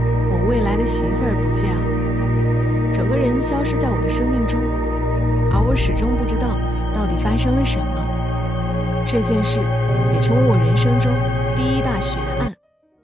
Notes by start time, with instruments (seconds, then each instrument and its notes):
Already playing: synth drone A#1 A#2, cello section A#2 G3 D#4 G4, synth texture A#4
5.50 synth texture G5, impact
5.79 cello section F3
6.77 cello section C#5
7.88 cello section G#4
9.89 kettle gongs C3
12.38 kettle gongs C#3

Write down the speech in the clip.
我未来的媳妇儿不见了，整个人消失在我的生命中，而我始终不知道到底发生了什么。这件事也成为我人生中。第一大悬案。